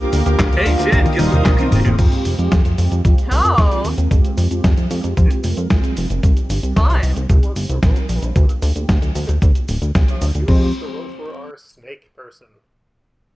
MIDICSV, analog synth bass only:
0, 0, Header, 1, 2, 480
1, 0, Start_track
1, 0, Tempo, 530973
1, 1796, Time_signature, 4, 2, 24, 8
1, 10404, End_track
2, 0, Start_track
2, 0, Title_t, "Analog synth bass"
2, 0, Program_c, 0, 38
2, 116, Note_on_c, 0, 38, 93
2, 205, Note_off_c, 0, 38, 0
2, 236, Note_on_c, 0, 38, 85
2, 325, Note_off_c, 0, 38, 0
2, 356, Note_on_c, 0, 38, 104
2, 445, Note_off_c, 0, 38, 0
2, 476, Note_on_c, 0, 38, 75
2, 565, Note_off_c, 0, 38, 0
2, 597, Note_on_c, 0, 38, 98
2, 686, Note_off_c, 0, 38, 0
2, 717, Note_on_c, 0, 38, 88
2, 806, Note_off_c, 0, 38, 0
2, 835, Note_on_c, 0, 39, 108
2, 925, Note_off_c, 0, 39, 0
2, 1077, Note_on_c, 0, 27, 95
2, 1166, Note_off_c, 0, 27, 0
2, 1197, Note_on_c, 0, 39, 85
2, 1286, Note_off_c, 0, 39, 0
2, 1316, Note_on_c, 0, 34, 104
2, 1405, Note_off_c, 0, 34, 0
2, 1557, Note_on_c, 0, 27, 94
2, 1646, Note_off_c, 0, 27, 0
2, 1677, Note_on_c, 0, 27, 82
2, 1766, Note_off_c, 0, 27, 0
2, 1795, Note_on_c, 0, 41, 96
2, 1885, Note_off_c, 0, 41, 0
2, 2036, Note_on_c, 0, 29, 88
2, 2125, Note_off_c, 0, 29, 0
2, 2157, Note_on_c, 0, 41, 81
2, 2246, Note_off_c, 0, 41, 0
2, 2276, Note_on_c, 0, 41, 102
2, 2365, Note_off_c, 0, 41, 0
2, 2396, Note_on_c, 0, 41, 79
2, 2485, Note_off_c, 0, 41, 0
2, 2516, Note_on_c, 0, 41, 97
2, 2605, Note_off_c, 0, 41, 0
2, 2636, Note_on_c, 0, 41, 85
2, 2725, Note_off_c, 0, 41, 0
2, 2755, Note_on_c, 0, 41, 102
2, 2845, Note_off_c, 0, 41, 0
2, 2996, Note_on_c, 0, 36, 93
2, 3086, Note_off_c, 0, 36, 0
2, 3116, Note_on_c, 0, 41, 79
2, 3205, Note_off_c, 0, 41, 0
2, 3236, Note_on_c, 0, 39, 106
2, 3325, Note_off_c, 0, 39, 0
2, 3475, Note_on_c, 0, 39, 90
2, 3565, Note_off_c, 0, 39, 0
2, 3595, Note_on_c, 0, 39, 84
2, 3685, Note_off_c, 0, 39, 0
2, 3716, Note_on_c, 0, 41, 97
2, 3805, Note_off_c, 0, 41, 0
2, 3955, Note_on_c, 0, 41, 94
2, 4045, Note_off_c, 0, 41, 0
2, 4075, Note_on_c, 0, 41, 84
2, 4165, Note_off_c, 0, 41, 0
2, 4196, Note_on_c, 0, 41, 99
2, 4285, Note_off_c, 0, 41, 0
2, 4315, Note_on_c, 0, 41, 75
2, 4405, Note_off_c, 0, 41, 0
2, 4436, Note_on_c, 0, 41, 100
2, 4525, Note_off_c, 0, 41, 0
2, 4557, Note_on_c, 0, 41, 86
2, 4646, Note_off_c, 0, 41, 0
2, 4676, Note_on_c, 0, 41, 104
2, 4765, Note_off_c, 0, 41, 0
2, 4916, Note_on_c, 0, 29, 94
2, 5005, Note_off_c, 0, 29, 0
2, 5036, Note_on_c, 0, 41, 82
2, 5125, Note_off_c, 0, 41, 0
2, 5156, Note_on_c, 0, 36, 100
2, 5245, Note_off_c, 0, 36, 0
2, 5396, Note_on_c, 0, 29, 92
2, 5485, Note_off_c, 0, 29, 0
2, 5516, Note_on_c, 0, 29, 87
2, 5605, Note_off_c, 0, 29, 0
2, 5636, Note_on_c, 0, 36, 97
2, 5725, Note_off_c, 0, 36, 0
2, 5875, Note_on_c, 0, 31, 94
2, 5965, Note_off_c, 0, 31, 0
2, 5995, Note_on_c, 0, 36, 82
2, 6085, Note_off_c, 0, 36, 0
2, 6115, Note_on_c, 0, 36, 100
2, 6205, Note_off_c, 0, 36, 0
2, 6237, Note_on_c, 0, 36, 80
2, 6326, Note_off_c, 0, 36, 0
2, 6354, Note_on_c, 0, 36, 96
2, 6445, Note_off_c, 0, 36, 0
2, 6476, Note_on_c, 0, 36, 88
2, 6565, Note_off_c, 0, 36, 0
2, 6595, Note_on_c, 0, 36, 106
2, 6685, Note_off_c, 0, 36, 0
2, 6836, Note_on_c, 0, 31, 90
2, 6925, Note_off_c, 0, 31, 0
2, 6955, Note_on_c, 0, 36, 83
2, 7045, Note_off_c, 0, 36, 0
2, 7075, Note_on_c, 0, 34, 101
2, 7165, Note_off_c, 0, 34, 0
2, 7314, Note_on_c, 0, 34, 91
2, 7404, Note_off_c, 0, 34, 0
2, 7435, Note_on_c, 0, 34, 83
2, 7525, Note_off_c, 0, 34, 0
2, 7555, Note_on_c, 0, 38, 97
2, 7645, Note_off_c, 0, 38, 0
2, 7795, Note_on_c, 0, 38, 95
2, 7885, Note_off_c, 0, 38, 0
2, 7916, Note_on_c, 0, 38, 83
2, 8005, Note_off_c, 0, 38, 0
2, 8035, Note_on_c, 0, 38, 103
2, 8125, Note_off_c, 0, 38, 0
2, 8155, Note_on_c, 0, 38, 79
2, 8245, Note_off_c, 0, 38, 0
2, 8275, Note_on_c, 0, 38, 100
2, 8365, Note_off_c, 0, 38, 0
2, 8395, Note_on_c, 0, 38, 82
2, 8485, Note_off_c, 0, 38, 0
2, 8516, Note_on_c, 0, 38, 105
2, 8605, Note_off_c, 0, 38, 0
2, 8755, Note_on_c, 0, 26, 94
2, 8845, Note_off_c, 0, 26, 0
2, 8875, Note_on_c, 0, 38, 80
2, 8965, Note_off_c, 0, 38, 0
2, 8995, Note_on_c, 0, 36, 102
2, 9085, Note_off_c, 0, 36, 0
2, 9236, Note_on_c, 0, 38, 93
2, 9325, Note_off_c, 0, 38, 0
2, 9356, Note_on_c, 0, 38, 83
2, 9445, Note_off_c, 0, 38, 0
2, 9475, Note_on_c, 0, 41, 90
2, 9699, Note_off_c, 0, 41, 0
2, 10404, End_track
0, 0, End_of_file